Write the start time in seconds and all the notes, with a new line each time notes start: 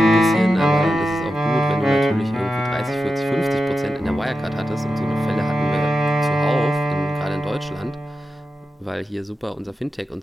Already playing: A2 E3
0.34 F#3
0.59 D3
0.83 E3
1.33 D3
1.83 C#3
2.10 A2
2.34 B2
2.88 C#3
4.01 D2
4.23 A2 D3